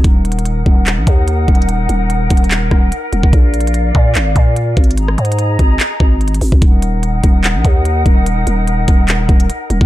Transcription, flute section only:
\new Staff \with { instrumentName = "Flute section" } { \time 4/4 \key ees \minor \tempo 4 = 146 <ees' bes' ges''>1~ | <ees' bes' ges''>1 | <d'' f''>1 | <aes' ees'' bes''>1 |
<ees' bes' ges''>1~ | <ees' bes' ges''>1 | }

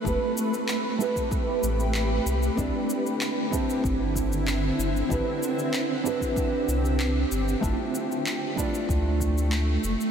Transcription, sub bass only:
\new Staff \with { instrumentName = "Sub bass" } { \clef bass \time 4/4 \key g \mixolydian \tempo 4 = 95 f,,8 r2 a,,4 c,8 | c,8 r4. g,,4 g,,8 g,,8 | a,,8 r2 c,4 g,,8 | g,,8 r4. d,4. f,,8 | }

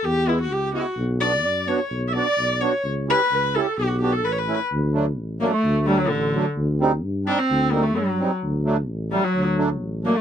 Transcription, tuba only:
\new Staff \with { instrumentName = "Tuba" } { \clef bass \time 2/4 \tempo 4 = 129 e,4 cis,4 | b,,4 fis,4 | b,,4 b,,4 | cis,4 cis,4 |
b,,4 a,,4 | d,4 a,,4 | d,4 a,,4 | d,4 g,4 |
d,4 g,4 | d,4 a,,4 | d,4 a,,4 | }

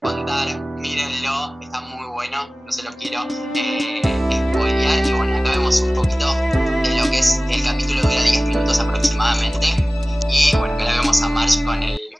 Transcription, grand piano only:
<<
  \new Staff \with { instrumentName = "Grand piano" } { \time 4/4 \key e \minor \tempo 4 = 60 <d' e' g' b'>1 | <c' e' g' a'>8 <g c' e' a'>2 <c' e' g' a'>4. | <a d' e' a'>8 <a d' e' b'>2 <a d' e' a'>4. | }
  \new Staff \with { instrumentName = "Grand piano" } { \clef bass \time 4/4 \key e \minor <e, b,>1 | g,4. r2 r8 | r1 | }
>>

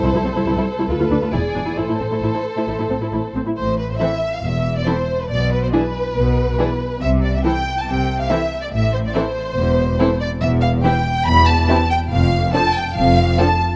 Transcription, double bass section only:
\new Staff \with { instrumentName = "Double bass section" } { \clef bass \time 4/4 \key a \minor \tempo 4 = 140 c,16 r16 c,16 r16 c,16 r8. d,16 r16 d,16 r16 e,,16 r16 e,,16 r16 | a,,16 r16 a,,16 r16 a,,16 r8. a,,16 r16 a,,16 r16 a,,16 r16 a,,16 r16 | a,,4 r4 e,,4 r4 | b,,4 r4 b,,4 r4 |
c,4 r4 c,4 r4 | a,,4 r4 e,,4 r4 | \key c \major e,,4 r4 e,,4 r4 | f,,4 r4 f,,4 r4 | }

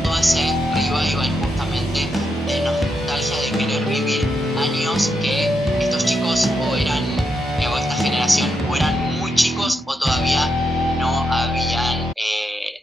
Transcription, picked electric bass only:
\new Staff \with { instrumentName = "Picked electric bass" } { \clef bass \time 4/4 \key e \minor \tempo 4 = 81 e,,4 g,,4 g,,4 e,4 | d,4 a,4 c4 a,,4 | b,,4 c,4 d,4 fis,4 | e,,8 r4 e,,2~ e,,8 | }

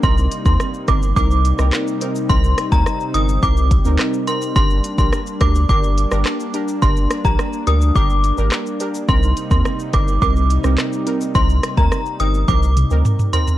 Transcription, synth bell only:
\new Staff \with { instrumentName = "Synth bell" } { \time 4/4 \key c \minor \tempo 4 = 106 c'''16 r8 c'''16 r8 d'''16 r16 d'''8. r4 r16 | c'''16 r8 bes''16 r8 ees'''16 r16 d'''8. r8. c'''16 r16 | c'''16 r8 c'''16 r8 d'''16 r16 d'''8. r4 r16 | c'''16 r8 bes''16 r8 ees'''16 r16 d'''8. r4 r16 |
c'''16 r8 c'''16 r8 d'''16 r16 d'''8. r4 r16 | c'''16 r8 bes''16 r8 ees'''16 r16 d'''8. r8. c'''16 r16 | }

